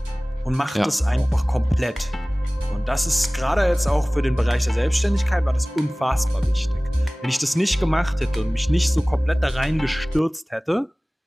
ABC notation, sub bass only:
X:1
M:4/4
L:1/16
Q:"Swing 16ths" 1/4=94
K:Flyd
V:1 name="Sub bass" clef=bass
D,,,3 z3 C,,4- C,, z D,,,2 G,,,2 | F,,,6 A,,,4- A,,, C,,4- C,,- | C,,3 z3 A,,,4 F,,, C,, z4 | G,,,6 C,,4- C,, D,,,4- D,,, |]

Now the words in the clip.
und mache ja. das einfach komplett. Und das ist gerade jetzt auch für den Bereich der Selbstständigkeit war das unfassbar wichtig. Wenn ich das nicht gemacht hätte und mich nicht so komplett da reingestürzt hätte,